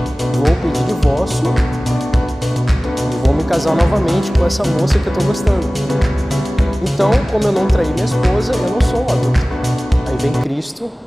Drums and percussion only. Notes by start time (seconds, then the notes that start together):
0.06 closed hi-hat, cabasa
0.19 open hi-hat, cabasa
0.34 closed hi-hat, cabasa
0.46 kick, clap, closed hi-hat, cabasa
0.75 open hi-hat, cabasa
0.89 closed hi-hat, cabasa
1.03 kick, closed hi-hat, cabasa
1.17 closed hi-hat, cabasa
1.30 open hi-hat, cabasa
1.45 closed hi-hat, cabasa
1.58 kick, clap, closed hi-hat, cabasa
1.73 cabasa
1.86 open hi-hat, cabasa
2.01 closed hi-hat, cabasa
2.14 kick, closed hi-hat, cabasa
2.29 closed hi-hat, cabasa
2.42 open hi-hat, cabasa
2.56 closed hi-hat, cabasa
2.69 kick, clap, closed hi-hat, cabasa
2.84 closed hi-hat
2.97 open hi-hat, cabasa
3.12 closed hi-hat, cabasa
3.25 kick, closed hi-hat, cabasa
3.40 closed hi-hat, cabasa
3.53 open hi-hat, cabasa
3.67 closed hi-hat, cabasa
3.80 kick, clap, closed hi-hat, cabasa
3.96 cabasa
4.08 open hi-hat, cabasa
4.23 closed hi-hat, cabasa
4.35 kick, closed hi-hat, cabasa
4.51 closed hi-hat, cabasa
4.64 open hi-hat, cabasa
4.79 closed hi-hat, cabasa
4.92 kick, clap, closed hi-hat, cabasa
5.20 open hi-hat, cabasa
5.34 closed hi-hat, cabasa
5.47 kick, closed hi-hat, cabasa
5.62 closed hi-hat, cabasa
5.75 open hi-hat, cabasa
5.90 closed hi-hat, cabasa
6.02 kick, clap, closed hi-hat, cabasa
6.18 cabasa
6.31 open hi-hat, cabasa
6.45 closed hi-hat, cabasa
6.59 kick, closed hi-hat, cabasa
6.73 closed hi-hat, cabasa
6.86 open hi-hat, cabasa
7.01 closed hi-hat, cabasa
7.13 kick, clap, closed hi-hat, cabasa
7.29 closed hi-hat
7.42 open hi-hat, cabasa
7.56 closed hi-hat, cabasa
7.70 kick, closed hi-hat, cabasa
7.84 closed hi-hat, cabasa
7.97 open hi-hat, cabasa
8.12 closed hi-hat, cabasa
8.25 kick, clap, closed hi-hat, cabasa
8.40 cabasa
8.53 open hi-hat, cabasa
8.68 closed hi-hat, cabasa
8.81 kick, closed hi-hat, cabasa
8.95 closed hi-hat, cabasa
9.08 open hi-hat, cabasa
9.23 closed hi-hat, cabasa
9.36 kick, clap, closed hi-hat, cabasa
9.64 open hi-hat, cabasa
9.78 closed hi-hat, cabasa
9.92 kick, closed hi-hat, cabasa
10.06 closed hi-hat, cabasa
10.20 open hi-hat, cabasa
10.34 closed hi-hat, cabasa